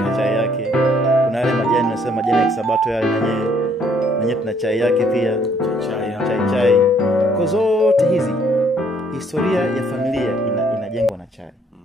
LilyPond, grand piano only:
\new Staff \with { instrumentName = "Grand piano" } { \time 4/4 \key c \mixolydian \tempo 4 = 151 << { r1 | r1 | r1 | r2 r8 d''8 fis''8 a''8 |
r1 | r1 | r1 | } \\ { <c b d' e' g'>4~ <c b d' e' g'>16 r8 <c b d' e' g'>4~ <c b d' e' g'>16 r8 <c b d' e' g'>16 r16 | <e bes d' g'>4~ <e bes d' g'>16 r8 <e bes d' g'>16 r4. <a, cis' e' g'>16 r16 | <d a c' e' f' g'>4 r8 <d a c' e' f' g'>4. r4 | <a, b c' g'>16 r16 <a, b c' fis'>4 r8 <d a b c' e' fis'>4 r8 <d a b c' e' fis'>16 r16 |
<g, a b d' fis'>4 r8 <g, a b d' fis'>4. r4 | <c bes d' ees'>16 r16 <c bes d' ees'>4 r8 <f, a ees' g'>4 r8 <f, a ees' g'>16 r16 | <bes, c' d' g'>4 r8 <bes, c' d' g'>4. r4 | } >> }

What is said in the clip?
na chai yake. Kuna yale majani unasema majani ya kisabato yale nanyewe nanyewe tuna chai yake pia. Mchaichai chai mm. kwa zote hizi historia ya familia ina, inajengwa na chai.